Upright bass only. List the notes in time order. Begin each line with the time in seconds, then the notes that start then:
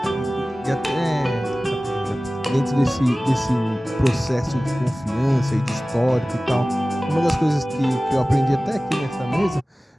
0.03 E1
0.83 F#1
1.24 A1
1.64 B1
2.04 G1
2.85 A1
3.25 A1
4.06 A1
4.47 C#2
4.87 E2
5.26 C#2
5.67 A1
6.08 F#1
6.49 G1
7.29 A1
7.70 B1
8.10 D2
8.50 B1
9.32 D2